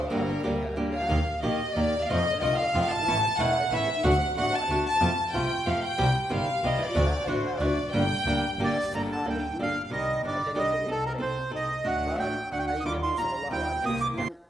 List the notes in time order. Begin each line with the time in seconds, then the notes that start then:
Already playing: C5
0.10 G1 D3 G3 A#3 D4 G4 A#4
0.43 D2 D3 G3 A#3 D4 G4
0.76 D3 G3 A#3 D4 G4
0.93 F5
1.09 D#2 D#3 A#3 D#4 G4
1.42 A#1 D#3 A#3 D#4 G4 D#5
1.76 D#2 D#3 A#3 D#4 G4 D5
1.94 D#2
2.02 F5
2.10 F2 C3 F3 A3 C4 F4 D#5
2.41 C2 C3 F3 A3 C4 F4 D#5
2.58 F5
2.74 F2 C3 F3 A3 C4 F4
2.91 G1 A5
3.07 A1 E3 A3 C#4 E4
3.39 E1 E3 A3 C#4 E4 F#5
3.71 A1 E3 A3 C#4 E4 E5
4.03 D2 D3 A3 D4 F#4 F#5
4.36 A1 D3 A3 D4 F#4 F#5
4.54 A5
4.68 D2 D3 A3 D4 F#4
4.86 A5
5.01 F2 C3 F3 A3 C4 F4
5.33 C2 C3 F3 A3 C4 F4 G5
5.66 F2 C3 F3 A3 C4 F4 F5
5.84 G5
5.98 C2 C3 D#3 G3 C4 G4
6.24 G5
6.29 G1 C3 D#3 G3 C4 G4 F5
6.63 C2 C3 D#3 G3 C4 G4 D#5
6.81 D5
6.95 D2 D3 A3 D4 F#4
7.27 A1 D3 A3 D4 F#4 C5
7.60 D2 D3 A3 D4 F#4 D5
7.75 F1
7.92 G1 D3 G3 A#3 D4 G4 G5
8.25 D2 D3 G3 A#3 D4 G4
8.59 G1 D3 G3 A#3 D4 G4
8.64 D5
8.91 G1 D3 G3 A#3 D4 A4 A#5
9.12 A5
9.25 D2 D3 G3 A#3 D4 A4
9.30 G5
9.58 G1 D3 G3 A#3 D4 A4
9.62 F5
9.84 F5
9.90 C2 C3 D#3 G3 G4 D#5
10.22 G1 C3 D#3 G3 D4 G4
10.28 D5
10.55 C2 C3 D#3 G3 D4 G4 D#5
10.86 C2 C4 D#4 A4
10.91 A4
11.06 A#4
11.18 C2 C4 D#4 A4 C5
11.50 C2 C4 D#4 A4
11.55 D#5
11.84 D2 D3 A3 D4 F#4 F#5
12.16 A1 D3 A3 D4 F#4 G5
12.51 D2 D3 A3 D4 F#4 F#5
12.59 G5
12.67 F#5
12.81 D#3 D#6
12.85 D#2 G3 D#4 F4 D6
13.03 C6
13.17 A#1 D#3 G3 D#4 F4 A#5
13.50 D#2 D#3 G3 D#4 F4 G5
13.82 C2 C3 D#3 A#3 C4 G4 D#6
14.01 D6
14.15 G1 C3 D#3 A#3 C4 G4 C6